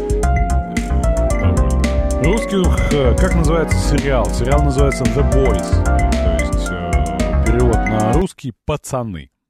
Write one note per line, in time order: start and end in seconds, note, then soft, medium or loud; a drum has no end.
0.00 0.23 F#3 medium
0.00 0.23 B3 medium
0.00 0.23 C#4 medium
0.00 0.23 D#4 medium
0.00 0.23 G#4 medium
0.00 0.25 G#4 medium
0.10 kick loud
0.10 closed hi-hat medium
0.23 0.41 C2 loud
0.23 2.37 F3 medium
0.23 1.05 F5 loud
0.23 closed hi-hat medium
0.36 kick loud
0.36 claves soft
0.47 0.59 C2 medium
0.47 2.37 D4 medium
0.47 closed hi-hat medium
0.54 2.37 A#3 medium
0.77 kick loud
0.77 snare loud
0.77 closed hi-hat medium
0.77 claves medium
0.79 closed hi-hat medium
0.81 closed hi-hat soft
0.83 2.37 C4 medium
0.83 closed hi-hat soft
0.86 closed hi-hat soft
0.88 0.99 C2 medium
0.88 closed hi-hat soft
1.03 1.12 A#1 medium
1.03 2.37 G4 medium
1.03 1.32 E5 loud
1.03 kick loud
1.03 closed hi-hat medium
1.17 1.26 A#1 medium
1.17 closed hi-hat medium
1.30 1.59 D5 medium
1.30 kick loud
1.30 closed hi-hat medium
1.30 claves soft
1.35 claves soft
1.39 claves soft
1.43 1.52 F2 medium
1.57 2.17 C2 medium
1.57 1.86 C5 medium
1.57 kick loud
1.57 closed hi-hat medium
1.70 closed hi-hat medium
1.84 2.37 D5 loud
1.84 snare loud
1.84 closed hi-hat medium
1.84 claves soft
1.97 kick loud
2.11 closed hi-hat medium
2.24 kick loud
2.24 closed hi-hat medium
2.24 claves medium
2.33 claves medium
2.37 4.52 F#3 medium
2.37 4.52 B3 medium
2.37 3.94 C#5 loud
2.37 closed hi-hat medium
2.42 claves soft
2.51 closed hi-hat soft
2.64 2.73 C#2 medium
2.64 closed hi-hat medium
2.77 kick loud
2.77 closed hi-hat soft
2.77 claves soft
2.81 kick medium
2.81 claves soft
2.84 4.52 C#4 medium
2.84 kick medium
2.84 claves soft
2.88 kick medium
2.88 snare loud
2.88 closed hi-hat medium
2.88 claves soft
2.94 kick soft
2.94 claves soft
2.98 kick soft
2.98 claves soft
3.01 3.13 C#2 medium
3.01 claves soft
3.18 3.27 B1 medium
3.18 kick loud
3.18 closed hi-hat medium
3.21 4.52 D#4 medium
3.21 closed hi-hat medium
3.24 closed hi-hat soft
3.28 closed hi-hat soft
3.31 3.40 B1 medium
3.31 4.51 G#4 medium
3.31 closed hi-hat soft
3.31 claves soft
3.44 kick loud
3.44 closed hi-hat medium
3.71 3.80 F#2 medium
3.71 kick loud
3.71 closed hi-hat medium
3.71 claves medium
3.85 4.44 G#1 medium
3.85 closed hi-hat medium
3.98 kick loud
3.98 snare loud
3.98 closed hi-hat medium
4.25 closed hi-hat medium
4.29 closed hi-hat medium
4.34 closed hi-hat soft
4.38 kick loud
4.38 closed hi-hat soft
4.45 closed hi-hat soft
4.52 4.69 C2 loud
4.52 6.66 F3 medium
4.52 4.80 F5 loud
4.52 kick loud
4.52 closed hi-hat medium
4.52 claves soft
4.58 closed hi-hat soft
4.66 6.66 A#3 medium
4.78 4.87 C2 medium
4.78 6.66 G4 medium
4.78 5.34 E5 loud
4.78 kick loud
4.78 closed hi-hat medium
4.92 closed hi-hat soft
4.92 claves medium
5.05 kick loud
5.05 snare loud
5.05 closed hi-hat medium
5.13 6.66 C4 medium
5.19 5.28 C2 medium
5.24 6.66 D4 medium
5.32 5.41 A#1 medium
5.32 5.87 D5 loud
5.32 kick loud
5.32 closed hi-hat medium
5.45 5.54 A#1 medium
5.45 closed hi-hat soft
5.45 claves soft
5.50 closed hi-hat soft
5.54 closed hi-hat soft
5.59 closed hi-hat medium
5.63 closed hi-hat soft
5.68 closed hi-hat soft
5.72 5.81 F2 medium
5.72 kick loud
5.86 6.45 C2 medium
5.86 6.12 F5 loud
5.86 closed hi-hat medium
5.99 kick loud
5.99 closed hi-hat soft
5.99 claves soft
6.12 6.41 E5 loud
6.12 snare loud
6.12 closed hi-hat medium
6.26 kick loud
6.39 6.67 D5 loud
6.39 closed hi-hat medium
6.39 claves medium
6.52 kick loud
6.52 closed hi-hat soft
6.66 8.22 F#3 medium
6.66 7.21 F5 loud
6.66 closed hi-hat medium
6.83 8.22 B3 medium
6.88 8.22 D#4 medium
6.93 7.02 C#2 medium
6.93 kick loud
6.93 closed hi-hat medium
6.93 claves medium
7.06 closed hi-hat soft
7.19 8.22 C#4 medium
7.19 7.48 D#5 loud
7.19 kick loud
7.19 snare loud
7.19 closed hi-hat medium
7.33 7.42 C#2 medium
7.46 7.55 B1 medium
7.46 7.73 F5 loud
7.46 kick loud
7.46 closed hi-hat medium
7.46 claves soft
7.60 7.68 B1 medium
7.60 8.22 G#4 medium
7.60 closed hi-hat soft
7.73 8.22 F#5 loud
7.73 kick loud
7.73 closed hi-hat medium
7.86 claves medium
8.00 closed hi-hat medium
8.13 kick loud
8.13 closed hi-hat soft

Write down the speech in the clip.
доволен. Русский, как называется сериал? Сериал называется The Boys, а, то есть э, перевод на русский «Пацаны».